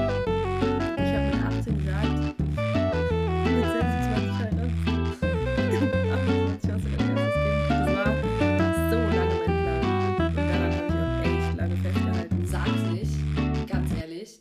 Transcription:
Already playing: fingered electric bass G1, clean electric guitar B3 E4 G4, alto saxophone E5
0.09 alto saxophone B4, short guiro
0.26 fingered electric bass F#1, alto saxophone A4, high conga, low conga, long guiro
0.44 alto saxophone F#4
0.61 clean electric guitar C#4 F#4 A4, alto saxophone A4, high conga, short guiro
0.80 alto saxophone E4, short guiro
0.97 fingered electric bass F#1, alto saxophone C#4, high conga, low conga, long guiro
1.16 fingered electric bass C#2
1.33 fingered electric bass A1, clean electric guitar C#4 F#4 A4, high conga, short guiro
1.51 short guiro
1.68 fingered electric bass D2, high conga, low conga, long guiro
2.03 clean electric guitar D4 F#4 A4, high conga, short guiro
2.21 short guiro
2.39 fingered electric bass D2, high conga, low conga, long guiro
2.57 fingered electric bass A2, alto saxophone D5
2.74 fingered electric bass F#2, clean electric guitar D4 F#4 A4, alto saxophone E5, high conga, short guiro
2.93 fingered electric bass E2, alto saxophone B4, short guiro
3.10 fingered electric bass E2, alto saxophone A4, high conga, long guiro
3.28 alto saxophone F#4
3.45 clean electric guitar E4 G4 B4, alto saxophone A4, high conga, short guiro
3.63 alto saxophone E4, short guiro
3.81 fingered electric bass E2, alto saxophone B3, high conga, low conga, long guiro
3.99 fingered electric bass B1
4.16 fingered electric bass G2, clean electric guitar E4 G4 B4, high conga, low conga, short guiro
4.34 short guiro
4.51 fingered electric bass E2, high conga, low conga, long guiro
4.87 clean electric guitar E4 G4 A4, high conga, short guiro
5.05 short guiro
5.22 fingered electric bass E2, alto saxophone C5, high conga, low conga, long guiro
5.34 alto saxophone A4
5.40 fingered electric bass B1
5.46 alto saxophone C5
5.57 fingered electric bass G2, clean electric guitar E4 G4 B4, alto saxophone C5, high conga, low conga, short guiro
5.69 alto saxophone A4
5.75 short guiro
5.81 alto saxophone C5
5.92 fingered electric bass F#2, alto saxophone C5, high conga, low conga, long guiro
6.04 alto saxophone A4
6.16 alto saxophone C5
6.27 clean electric guitar C#4 F#4 A4, alto saxophone A4, high conga, short guiro
6.47 short guiro
6.64 fingered electric bass F#2, high conga, low conga, long guiro
6.82 fingered electric bass C#2
6.99 fingered electric bass A2, clean electric guitar C#4 F#4 B4, high conga, low conga, short guiro
7.16 alto saxophone D5, short guiro
7.35 fingered electric bass D2, high conga, long guiro
7.70 clean electric guitar D4 F#4 A4, alto saxophone F5, high conga, short guiro
7.87 alto saxophone D5, high conga, short guiro
8.05 fingered electric bass D2, alto saxophone C5, high conga, long guiro
8.23 fingered electric bass A1, alto saxophone A4, low conga
8.40 fingered electric bass F#2, clean electric guitar D4 F#4 A4, alto saxophone D4, low conga, short guiro
8.59 alto saxophone E4, low conga, short guiro
8.76 fingered electric bass E2, high conga, long guiro
9.11 clean electric guitar B3 E4 G4, alto saxophone A4, high conga, short guiro
9.30 short guiro
9.47 fingered electric bass E2, alto saxophone G4, high conga, low conga, long guiro
9.65 fingered electric bass B1
9.82 fingered electric bass G2, clean electric guitar B3 E4 G4, alto saxophone F#4, high conga, short guiro
10.00 short guiro
10.18 fingered electric bass E2, alto saxophone E4, high conga, low conga, long guiro
10.37 alto saxophone D4
10.53 clean electric guitar B3 E4 G4, high conga, short guiro
10.71 short guiro
10.89 fingered electric bass E2, alto saxophone E4, high conga, low conga, long guiro
11.06 fingered electric bass B1
11.24 fingered electric bass E2, clean electric guitar B3 E4 G4, alto saxophone G4, high conga, low conga, short guiro
11.42 short guiro
11.60 fingered electric bass F#2, high conga, long guiro
11.95 clean electric guitar A3 C#4 F#4, high conga, short guiro
12.13 short guiro
12.31 fingered electric bass F#2, high conga, low conga, long guiro
12.49 fingered electric bass C#2
12.66 fingered electric bass A2, clean electric guitar A3 C#4 E4, high conga, short guiro
12.84 short guiro
13.02 fingered electric bass D2, high conga, long guiro
13.37 clean electric guitar A3 D4 F#4, high conga, short guiro
13.54 short guiro
13.73 fingered electric bass D2, high conga, long guiro
13.90 fingered electric bass A1, low conga

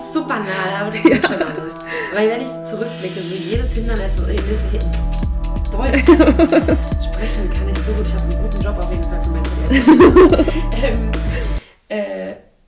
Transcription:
Already playing: synth drone E3 E4, synth texture G4 G5, downlifter
0.07 closed hi-hat
0.11 closed hi-hat
0.16 closed hi-hat
0.28 shaker
0.37 closed hi-hat
0.49 shaker
0.58 closed hi-hat
0.79 closed hi-hat
1.00 closed hi-hat
1.13 closed hi-hat, high conga, shaker
1.21 closed hi-hat
1.43 closed hi-hat
1.55 closed hi-hat
1.76 closed hi-hat
1.80 closed hi-hat
2.69 reverse cymbal
3.54 sub bass E1, synth drone E3 E4, synth texture D4 D5, kick, closed hi-hat, impact
3.75 closed hi-hat, shaker
3.96 closed hi-hat
4.17 sub bass B1, closed hi-hat
4.38 snare, clap, closed hi-hat
4.51 closed hi-hat
4.60 sub bass A1, closed hi-hat, shaker
4.81 closed hi-hat
4.93 closed hi-hat, shaker
5.02 sub bass E1
5.14 closed hi-hat
5.19 closed hi-hat
5.23 kick, closed hi-hat
5.44 closed hi-hat, shaker
5.56 kick, shaker
5.65 closed hi-hat
5.86 sub bass B1, closed hi-hat
6.07 snare, clap, closed hi-hat
6.20 closed hi-hat
6.28 sub bass B1, closed hi-hat
6.50 closed hi-hat
6.62 kick, closed hi-hat
6.71 kick
6.83 closed hi-hat
6.87 closed hi-hat
6.92 sub bass E1, kick, closed hi-hat
7.13 closed hi-hat, shaker
7.34 closed hi-hat
7.55 sub bass B1, closed hi-hat
7.76 snare, clap, closed hi-hat
7.88 closed hi-hat
7.97 sub bass A1, closed hi-hat, shaker
8.18 closed hi-hat
8.31 closed hi-hat, shaker
8.40 sub bass E1
8.52 closed hi-hat
8.56 closed hi-hat
8.61 kick, closed hi-hat
8.82 closed hi-hat, shaker
8.94 kick, shaker
9.03 closed hi-hat
9.24 sub bass B1, closed hi-hat
9.45 snare, clap, closed hi-hat
9.58 closed hi-hat
9.66 sub bass B1, closed hi-hat
9.79 snare
9.87 closed hi-hat
10.00 kick, closed hi-hat
10.08 sub bass E1, kick
10.21 closed hi-hat
10.25 closed hi-hat
10.30 sub bass D1, kick, closed hi-hat
10.51 closed hi-hat, shaker
10.72 closed hi-hat
10.93 sub bass A1, closed hi-hat
11.14 snare, clap, closed hi-hat
11.27 closed hi-hat, high conga, low conga
11.35 sub bass G1, closed hi-hat, shaker

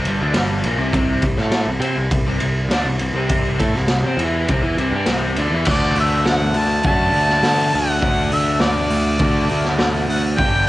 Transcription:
0.05 picked electric bass G1, overdriven electric guitar G2 G3, ride
0.21 picked electric bass D2, overdriven electric guitar D3 D4
0.34 picked electric bass G1, overdriven electric guitar G2 G3, snare, ride
0.63 picked electric bass A#1, overdriven electric guitar A#2 A#3, ride
0.78 picked electric bass C2, overdriven electric guitar C3 C4
0.93 picked electric bass C2, overdriven electric guitar C3 C4, kick, ride
1.22 picked electric bass C2, overdriven electric guitar C3, kick, ride
1.37 picked electric bass A2, overdriven electric guitar A3 A4, snare
1.51 snare, ride
1.67 picked electric bass C2, overdriven electric guitar C3
1.80 picked electric bass C3, overdriven electric guitar C4 C5, ride
1.96 picked electric bass C2, overdriven electric guitar C3
2.11 picked electric bass C2, overdriven electric guitar C3, kick, ride
2.27 picked electric bass C2, overdriven electric guitar C3 C4
2.40 picked electric bass C2, overdriven electric guitar C3, ride
2.69 picked electric bass D2, overdriven electric guitar D3 D4, snare, ride
2.85 picked electric bass C2, overdriven electric guitar C3
2.99 picked electric bass C2, overdriven electric guitar C3, ride
3.13 picked electric bass C2, overdriven electric guitar C3 C4
3.29 kick, ride
3.59 picked electric bass A2, overdriven electric guitar A3 A4, kick, ride
3.74 picked electric bass C2, overdriven electric guitar C3, snare
3.88 picked electric bass C2, overdriven electric guitar C3, snare, ride
4.03 picked electric bass C3, overdriven electric guitar C4 C5
4.17 picked electric bass E2, overdriven electric guitar E3, ride
4.21 overdriven electric guitar E4
4.48 picked electric bass C2, overdriven electric guitar C3 C4, kick, ride
4.62 picked electric bass E2, overdriven electric guitar E3 E4
4.77 picked electric bass C2, overdriven electric guitar C3 C4, ride
4.92 picked electric bass G2, overdriven electric guitar G3
4.96 overdriven electric guitar G4
5.06 picked electric bass C2, overdriven electric guitar C3, snare, ride
5.10 overdriven electric guitar C4
5.36 picked electric bass D2, overdriven electric guitar D3 D4, ride
5.51 picked electric bass E2, overdriven electric guitar E3
5.55 overdriven electric guitar E4
5.65 picked electric bass D2, overdriven electric guitar D3 A3, kick, crash
5.70 overdriven electric guitar D4 F#4, harmonica D5
5.95 picked electric bass D2, open hi-hat
6.00 harmonica E5
6.26 picked electric bass D2, harmonica F#5, snare, open hi-hat
6.54 picked electric bass D2, harmonica A5, open hi-hat
6.83 picked electric bass F#2, overdriven electric guitar D3, harmonica A5, kick, open hi-hat
6.87 overdriven electric guitar A3 D4 F#4
7.13 picked electric bass D2, open hi-hat
7.29 snare
7.43 picked electric bass D3, snare, open hi-hat
7.57 snare
7.72 picked electric bass D2, harmonica F#5, open hi-hat
8.00 picked electric bass D2, overdriven electric guitar D3 A3 D4, kick, open hi-hat
8.06 overdriven electric guitar F#4
8.32 picked electric bass D2, harmonica E5, open hi-hat
8.60 picked electric bass D2, harmonica D5, snare, open hi-hat
8.90 picked electric bass D2, open hi-hat
9.19 picked electric bass D2, overdriven electric guitar D3 A3, kick, open hi-hat
9.23 overdriven electric guitar D4 F#4
9.49 picked electric bass D2, open hi-hat
9.64 snare
9.79 picked electric bass D2, snare, open hi-hat
9.95 snare
10.08 picked electric bass D2, harmonica F#5, open hi-hat
10.37 picked electric bass G1, overdriven electric guitar G2 D3 G3 B3, harmonica G5, kick, open hi-hat
10.42 overdriven electric guitar D4 G4

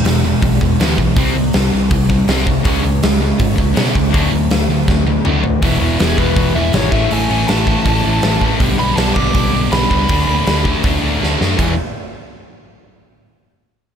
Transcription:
0.04 picked electric bass E1, distorted electric guitar E2 B2 E3 G#3, snare, open hi-hat
0.23 distorted electric guitar E2 B2 E3 G#3
0.42 picked electric bass B1, distorted electric guitar E2 B2 E3 G#3, kick, open hi-hat
0.61 picked electric bass E1, distorted electric guitar E2 B2 E3 G#3, kick
0.80 picked electric bass D2, distorted electric guitar E2 B2 E3 G#3 B3, snare, open hi-hat
0.98 picked electric bass B1, distorted electric guitar E2 B2 E3 G#3, kick
1.16 picked electric bass C2, distorted electric guitar C3 G3 C4, kick, open hi-hat
1.35 picked electric bass C2, distorted electric guitar C3 G3
1.53 picked electric bass C2, distorted electric guitar C3 G3, snare, open hi-hat
1.73 picked electric bass C2, distorted electric guitar C3 G3
1.91 picked electric bass C2, distorted electric guitar C3 G3, kick, open hi-hat
2.10 distorted electric guitar C3 G3, kick
2.28 picked electric bass C2, distorted electric guitar C3 G3 C4, snare, open hi-hat
2.47 distorted electric guitar C3 G3, kick
2.65 picked electric bass C#2, distorted electric guitar C#3 G#3 C#4, kick, open hi-hat
2.84 picked electric bass C#2, distorted electric guitar C#3 G#3
3.03 picked electric bass C#2, distorted electric guitar C#3 G#3, snare, open hi-hat
3.22 distorted electric guitar C#3 G#3
3.39 picked electric bass G#2, distorted electric guitar C#3 G#3, kick, open hi-hat
3.58 picked electric bass C#2, distorted electric guitar C#3 G#3, kick
3.76 picked electric bass B2, distorted electric guitar C#3 G#3 C#4, snare, open hi-hat
3.95 picked electric bass C#2, distorted electric guitar C#3 G#3, kick
4.12 picked electric bass D2, distorted electric guitar D3 F#3 A3 D4, kick, open hi-hat
4.32 picked electric bass D2, distorted electric guitar D3 F#3 A3
4.50 picked electric bass D2, distorted electric guitar D3 F#3 A3, snare, open hi-hat
4.69 picked electric bass D2, distorted electric guitar D3 F#3 A3
4.88 picked electric bass D2, distorted electric guitar D3 F#3 A3, kick, snare
5.06 distorted electric guitar D3 F#3 A3, high tom
5.25 picked electric bass D2, distorted electric guitar D3 F#3 A3 D4, mid tom
5.43 distorted electric guitar D3 F#3 A3, floor tom
5.61 picked electric bass E1, distorted electric guitar E2 B2 E3 G#3 B3 E4, kick, open hi-hat
5.80 picked electric bass E1, distorted electric guitar E2 B2 E3 G#3 B3 E4
5.98 picked electric bass E1, distorted electric guitar E2 B2 E3 G#3 B3 E4, lead electric guitar G#4, snare, open hi-hat
6.18 picked electric bass E1, distorted electric guitar E2 B2 E3 G#3 B3 E4, lead electric guitar B4, kick
6.36 picked electric bass E1, distorted electric guitar E2 B2 E3 G#3 B3 E4, kick, open hi-hat
6.54 picked electric bass E1, distorted electric guitar E2 B2 E3 G#3 B3 E4, lead electric guitar E5
6.73 picked electric bass G#1, distorted electric guitar E2 B2 E3 G#3 B3 E4, lead electric guitar C#5, snare, open hi-hat
6.92 picked electric bass A1, distorted electric guitar A2 E3 A3 C#4 E4, lead electric guitar E5, kick
7.11 picked electric bass A1, distorted electric guitar A2 E3 A3 C#4 E4, lead electric guitar G#5, open hi-hat
7.30 picked electric bass A1, distorted electric guitar A2 E3 A3 C#4 E4
7.48 picked electric bass A1, distorted electric guitar A2 E3 A3 C#4 E4, lead electric guitar A5, snare, open hi-hat
7.66 distorted electric guitar A2 E3 A3 C#4 E4, kick
7.85 picked electric bass A1, distorted electric guitar A2 E3 A3 C#4 E4, kick, open hi-hat
8.04 picked electric bass A1, distorted electric guitar A2 E3 A3 C#4 E4
8.22 picked electric bass A1, distorted electric guitar A2 E3 A3 C#4 E4, snare, open hi-hat
8.41 picked electric bass A1, distorted electric guitar A2 E3 A3 C#4 E4, kick
8.59 picked electric bass B1, distorted electric guitar G2 B2 D3 G3 B3 D4, kick, open hi-hat
8.77 picked electric bass B1, distorted electric guitar G2 B2 D3 G3 B3 D4, lead electric guitar B5
8.94 picked electric bass B1, distorted electric guitar G2 B2 D3 G3 B3, lead electric guitar A5, snare, open hi-hat
8.99 distorted electric guitar D4
9.15 picked electric bass B1, distorted electric guitar G2 B2 D3 G3 B3 D4, lead electric guitar D6, kick
9.33 picked electric bass B1, distorted electric guitar G2 B2 D3 G3 B3 D4, kick, open hi-hat
9.52 picked electric bass B1, distorted electric guitar G2 B2 D3 G3 B3 D4
9.70 picked electric bass B1, distorted electric guitar G2 B2 D3 G3 B3 D4, lead electric guitar B5, snare, open hi-hat
9.90 picked electric bass C#2, distorted electric guitar G2 B2 D3 G3 B3 D4, kick
10.09 picked electric bass D2, distorted electric guitar D3 F#3 A3 D4, kick, open hi-hat
10.28 picked electric bass D2, distorted electric guitar D3 F#3 A3 D4
10.46 picked electric bass D2, distorted electric guitar D3 F#3 A3 D4, snare, open hi-hat
10.65 distorted electric guitar D3 F#3 A3 D4, kick
10.83 picked electric bass D2, distorted electric guitar D3 F#3 A3 D4, kick, open hi-hat
11.01 picked electric bass D2, distorted electric guitar D3 F#3 A3 D4
11.19 picked electric bass D2, distorted electric guitar D3 F#3 A3 D4, snare
11.39 picked electric bass F#2, distorted electric guitar D3 F#3 A3 D4, snare
11.56 picked electric bass E1, distorted electric guitar E2 B2 E3 G#3 B3 E4 G#4, kick, crash

